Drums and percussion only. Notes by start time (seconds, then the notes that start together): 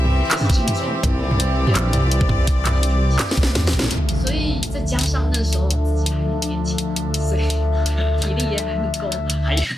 0.05 mid tom
0.31 clap, closed hi-hat
0.41 mid tom
0.50 kick, closed hi-hat
0.68 closed hi-hat, mid tom
1.03 kick, closed hi-hat, mid tom
1.31 mid tom
1.40 closed hi-hat
1.67 mid tom
1.75 clap, closed hi-hat
1.93 closed hi-hat, mid tom
2.12 closed hi-hat
2.21 kick
2.29 kick, mid tom
2.47 kick, closed hi-hat
2.66 clap, closed hi-hat, mid tom
2.83 closed hi-hat
3.19 snare, clap, closed hi-hat, mid tom
3.31 snare
3.37 kick, closed hi-hat
3.43 snare
3.55 snare, closed hi-hat, mid tom
3.67 snare
3.73 kick, closed hi-hat
3.79 snare
3.82 snare, mid tom
3.84 snare
3.86 snare
3.88 snare
3.90 snare, closed hi-hat
3.92 snare
3.95 snare
4.09 closed hi-hat
4.27 closed hi-hat
4.63 closed hi-hat
4.99 closed hi-hat
5.01 closed hi-hat
5.03 closed hi-hat
5.06 closed hi-hat
5.34 closed hi-hat
5.53 closed hi-hat
5.71 closed hi-hat
6.06 closed hi-hat
6.42 closed hi-hat
6.78 closed hi-hat
6.96 closed hi-hat
7.14 closed hi-hat
7.50 closed hi-hat
7.86 closed hi-hat
8.22 closed hi-hat
8.40 closed hi-hat
8.58 closed hi-hat
8.94 closed hi-hat
9.12 closed hi-hat
9.30 closed hi-hat
9.57 closed hi-hat